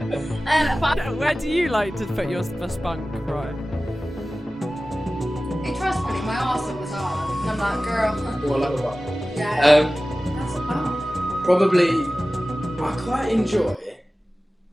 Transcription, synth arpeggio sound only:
0.01 0.05 A2 loud
0.16 0.27 C#3 loud
0.30 0.35 A2 loud
0.60 0.71 E2 medium
0.75 0.83 E2 medium
0.90 0.95 A2 medium
1.05 1.09 A2 loud
1.20 1.31 C#3 loud
1.35 1.39 A2 loud
1.65 1.75 E2 medium
1.80 1.87 E2 medium
1.94 1.99 A2 medium
2.09 2.13 A2 loud
2.24 2.35 C#3 loud
2.39 2.43 A2 loud
2.69 2.79 E2 medium
2.84 2.91 E2 medium
2.98 3.03 A2 medium
3.13 3.17 A2 loud
3.28 3.39 C#3 loud
3.43 3.47 A2 loud
3.72 3.83 E2 loud
3.88 3.98 A2 medium
4.02 4.09 E2 medium
4.17 4.24 G#2 medium
4.32 4.39 G#2 medium
4.47 4.51 A2 medium
4.62 4.66 B2 loud
4.91 5.02 F#2 medium
5.06 5.13 F#2 medium
5.21 5.25 B2 medium
5.36 5.40 B2 medium
5.51 5.62 D#3 loud
5.66 5.70 B2 loud
5.95 6.06 F#2 medium
6.10 6.17 F#2 medium
6.25 6.29 B2 medium
6.40 6.44 B2 medium
6.55 6.65 D#3 loud
6.69 6.74 B2 loud
6.99 7.10 F#2 medium
7.14 7.21 F#2 medium
7.29 7.33 B2 medium
7.44 7.48 B2 medium
7.58 7.69 D#3 loud
7.73 7.78 B2 loud
8.03 8.14 F#2 medium
8.18 8.25 F#2 medium
8.33 8.37 B2 medium
8.48 8.52 B2 medium
8.62 8.73 D#3 loud
8.77 8.82 B2 loud
9.07 9.18 F#2 medium
9.22 9.29 F#2 medium
9.37 9.41 B2 medium
9.52 9.56 B2 medium
9.66 9.77 D#3 medium
9.81 9.86 B2 loud
10.11 10.22 F#2 medium
10.26 10.33 F#2 medium
10.41 10.45 B2 medium
10.56 10.60 B2 medium
10.70 10.81 D#3 loud
10.85 10.90 B2 loud
11.15 11.26 F#2 medium
11.30 11.37 F#2 medium
11.45 11.49 B2 medium
11.60 11.64 B2 medium
11.74 11.85 D#3 loud
11.89 11.94 B2 loud
12.19 12.30 F#2 medium
12.34 12.41 F#2 medium
12.49 12.53 B2 medium
12.63 12.68 B2 medium
12.78 12.89 D#3 loud
12.93 12.97 B2 loud
13.23 13.34 F#3 medium
13.38 13.49 B2 loud
13.53 13.60 A2 loud
13.67 13.75 F#2 medium

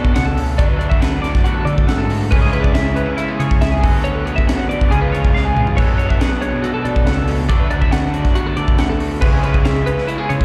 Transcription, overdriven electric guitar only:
0.00 0.57 B2 medium
0.00 0.57 F#3 medium
0.00 0.59 B3 medium
0.00 0.59 D4 loud
0.57 2.30 D3 medium
0.57 2.31 F#3 loud
0.57 2.31 A3 medium
0.57 2.32 D4 loud
2.31 3.81 C#3 loud
2.31 3.82 G#3 loud
2.31 3.84 C#4 loud
2.31 3.83 E4 loud
3.81 4.89 D3 medium
3.81 4.90 F#3 loud
3.81 4.92 B3 loud
3.86 4.91 F#4 loud
4.89 5.75 C#3 loud
4.89 5.76 G#3 loud
4.89 5.78 B3 medium
4.94 5.77 F4 loud
5.75 7.47 B2 medium
5.75 7.48 F#3 medium
5.75 7.51 B3 medium
5.80 7.49 D4 loud
7.49 9.20 D3 medium
7.49 9.21 F#3 medium
7.49 9.21 A3 loud
7.49 9.22 D4 medium
9.21 10.44 C#3 medium
9.21 10.44 G#3 loud
9.21 10.44 C#4 loud
9.21 10.44 E4 loud

